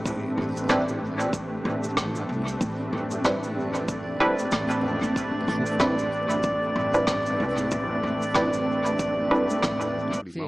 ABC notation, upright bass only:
X:1
M:4/4
L:1/16
Q:"Swing 16ths" 1/4=94
K:Am
V:1 name="Upright bass" clef=bass
A,,,2 A,,,8 A,,,4 C,,2 | A,,,2 A,,,8 z2 A,,,3 A,,,- | A,,,2 A,,,8 A,,,4 C,,2 | A,,,2 A,,,8 z2 A,,,3 A,,, |]